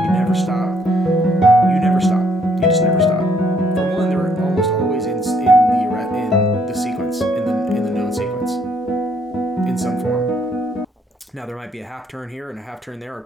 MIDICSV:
0, 0, Header, 1, 2, 480
1, 0, Start_track
1, 0, Tempo, 768246
1, 894, Time_signature, 4, 2, 24, 8
1, 894, Tempo, 789474
1, 2814, Tempo, 873362
1, 4254, Tempo, 943396
1, 6105, End_track
2, 0, Start_track
2, 0, Title_t, "Nylon-string guitar"
2, 0, Program_c, 0, 24
2, 0, Note_on_c, 0, 52, 64
2, 0, Note_on_c, 0, 80, 124
2, 47, Note_on_c, 0, 54, 60
2, 50, Note_on_c, 0, 64, 67
2, 159, Note_off_c, 0, 54, 0
2, 166, Note_on_c, 0, 54, 60
2, 287, Note_off_c, 0, 54, 0
2, 288, Note_off_c, 0, 64, 0
2, 293, Note_on_c, 0, 54, 54
2, 297, Note_on_c, 0, 64, 62
2, 416, Note_off_c, 0, 52, 0
2, 524, Note_off_c, 0, 54, 0
2, 528, Note_off_c, 0, 64, 0
2, 532, Note_on_c, 0, 54, 56
2, 535, Note_on_c, 0, 64, 62
2, 658, Note_on_c, 0, 52, 61
2, 766, Note_off_c, 0, 54, 0
2, 767, Note_off_c, 0, 64, 0
2, 773, Note_on_c, 0, 54, 61
2, 775, Note_on_c, 0, 64, 65
2, 865, Note_off_c, 0, 80, 0
2, 883, Note_off_c, 0, 54, 0
2, 883, Note_off_c, 0, 64, 0
2, 886, Note_on_c, 0, 78, 117
2, 889, Note_off_c, 0, 52, 0
2, 892, Note_on_c, 0, 46, 78
2, 1008, Note_on_c, 0, 54, 57
2, 1009, Note_off_c, 0, 46, 0
2, 1011, Note_on_c, 0, 64, 60
2, 1125, Note_off_c, 0, 54, 0
2, 1132, Note_on_c, 0, 54, 63
2, 1245, Note_off_c, 0, 54, 0
2, 1247, Note_off_c, 0, 64, 0
2, 1252, Note_on_c, 0, 54, 59
2, 1256, Note_on_c, 0, 64, 61
2, 1491, Note_off_c, 0, 64, 0
2, 1492, Note_off_c, 0, 54, 0
2, 1499, Note_on_c, 0, 54, 53
2, 1499, Note_on_c, 0, 64, 57
2, 1587, Note_off_c, 0, 78, 0
2, 1619, Note_on_c, 0, 52, 63
2, 1620, Note_on_c, 0, 76, 112
2, 1728, Note_off_c, 0, 54, 0
2, 1730, Note_off_c, 0, 64, 0
2, 1735, Note_on_c, 0, 54, 54
2, 1738, Note_on_c, 0, 64, 63
2, 1842, Note_off_c, 0, 76, 0
2, 1845, Note_on_c, 0, 75, 110
2, 1851, Note_on_c, 0, 46, 67
2, 1958, Note_off_c, 0, 54, 0
2, 1960, Note_off_c, 0, 64, 0
2, 1964, Note_off_c, 0, 46, 0
2, 1965, Note_on_c, 0, 54, 57
2, 1968, Note_on_c, 0, 64, 63
2, 2073, Note_off_c, 0, 54, 0
2, 2081, Note_on_c, 0, 54, 60
2, 2192, Note_off_c, 0, 54, 0
2, 2197, Note_off_c, 0, 64, 0
2, 2199, Note_on_c, 0, 54, 55
2, 2204, Note_on_c, 0, 64, 60
2, 2301, Note_off_c, 0, 75, 0
2, 2316, Note_on_c, 0, 73, 107
2, 2325, Note_off_c, 0, 52, 0
2, 2431, Note_off_c, 0, 54, 0
2, 2433, Note_off_c, 0, 64, 0
2, 2438, Note_on_c, 0, 54, 54
2, 2441, Note_on_c, 0, 64, 60
2, 2556, Note_on_c, 0, 52, 57
2, 2673, Note_off_c, 0, 54, 0
2, 2677, Note_off_c, 0, 64, 0
2, 2680, Note_on_c, 0, 54, 59
2, 2684, Note_on_c, 0, 64, 58
2, 2790, Note_off_c, 0, 73, 0
2, 2797, Note_off_c, 0, 54, 0
2, 2799, Note_off_c, 0, 64, 0
2, 2804, Note_on_c, 0, 69, 106
2, 2807, Note_off_c, 0, 52, 0
2, 2809, Note_on_c, 0, 45, 76
2, 2926, Note_off_c, 0, 45, 0
2, 2927, Note_on_c, 0, 59, 54
2, 2927, Note_on_c, 0, 63, 62
2, 3046, Note_off_c, 0, 59, 0
2, 3052, Note_on_c, 0, 59, 56
2, 3172, Note_off_c, 0, 59, 0
2, 3175, Note_off_c, 0, 63, 0
2, 3179, Note_on_c, 0, 59, 53
2, 3182, Note_on_c, 0, 63, 56
2, 3282, Note_off_c, 0, 69, 0
2, 3294, Note_on_c, 0, 78, 110
2, 3408, Note_off_c, 0, 59, 0
2, 3411, Note_off_c, 0, 63, 0
2, 3415, Note_on_c, 0, 59, 51
2, 3417, Note_on_c, 0, 63, 52
2, 3534, Note_on_c, 0, 57, 54
2, 3640, Note_off_c, 0, 59, 0
2, 3641, Note_off_c, 0, 63, 0
2, 3647, Note_on_c, 0, 63, 53
2, 3648, Note_on_c, 0, 59, 51
2, 3744, Note_off_c, 0, 78, 0
2, 3753, Note_off_c, 0, 59, 0
2, 3754, Note_off_c, 0, 63, 0
2, 3764, Note_on_c, 0, 76, 98
2, 3766, Note_off_c, 0, 57, 0
2, 3767, Note_on_c, 0, 44, 72
2, 3879, Note_on_c, 0, 59, 53
2, 3880, Note_off_c, 0, 44, 0
2, 3883, Note_on_c, 0, 64, 53
2, 3994, Note_off_c, 0, 59, 0
2, 4000, Note_on_c, 0, 59, 54
2, 4122, Note_off_c, 0, 59, 0
2, 4124, Note_off_c, 0, 64, 0
2, 4128, Note_on_c, 0, 59, 50
2, 4131, Note_on_c, 0, 64, 53
2, 4232, Note_off_c, 0, 76, 0
2, 4253, Note_on_c, 0, 73, 97
2, 4373, Note_off_c, 0, 59, 0
2, 4376, Note_off_c, 0, 64, 0
2, 4380, Note_on_c, 0, 59, 48
2, 4383, Note_on_c, 0, 64, 48
2, 4496, Note_on_c, 0, 56, 51
2, 4615, Note_off_c, 0, 64, 0
2, 4616, Note_off_c, 0, 59, 0
2, 4620, Note_on_c, 0, 64, 50
2, 4623, Note_on_c, 0, 59, 46
2, 4720, Note_off_c, 0, 73, 0
2, 4730, Note_off_c, 0, 59, 0
2, 4730, Note_off_c, 0, 64, 0
2, 4740, Note_off_c, 0, 56, 0
2, 4743, Note_on_c, 0, 47, 65
2, 4743, Note_on_c, 0, 71, 72
2, 4860, Note_off_c, 0, 47, 0
2, 4864, Note_on_c, 0, 59, 45
2, 4867, Note_on_c, 0, 64, 51
2, 4974, Note_off_c, 0, 59, 0
2, 4980, Note_on_c, 0, 59, 46
2, 5095, Note_off_c, 0, 59, 0
2, 5098, Note_off_c, 0, 64, 0
2, 5102, Note_on_c, 0, 59, 45
2, 5104, Note_on_c, 0, 64, 50
2, 5331, Note_off_c, 0, 59, 0
2, 5332, Note_off_c, 0, 64, 0
2, 5338, Note_on_c, 0, 59, 45
2, 5338, Note_on_c, 0, 64, 50
2, 5453, Note_on_c, 0, 54, 50
2, 5570, Note_off_c, 0, 59, 0
2, 5572, Note_off_c, 0, 64, 0
2, 5577, Note_on_c, 0, 59, 44
2, 5577, Note_on_c, 0, 64, 52
2, 5685, Note_off_c, 0, 59, 0
2, 5686, Note_off_c, 0, 64, 0
2, 5696, Note_off_c, 0, 54, 0
2, 5696, Note_on_c, 0, 47, 63
2, 5814, Note_off_c, 0, 47, 0
2, 5816, Note_on_c, 0, 59, 48
2, 5819, Note_on_c, 0, 63, 53
2, 5930, Note_off_c, 0, 59, 0
2, 5937, Note_on_c, 0, 59, 47
2, 6050, Note_off_c, 0, 59, 0
2, 6052, Note_off_c, 0, 63, 0
2, 6056, Note_on_c, 0, 59, 42
2, 6058, Note_on_c, 0, 63, 50
2, 6105, Note_off_c, 0, 59, 0
2, 6105, Note_off_c, 0, 63, 0
2, 6105, Note_off_c, 0, 71, 0
2, 6105, End_track
0, 0, End_of_file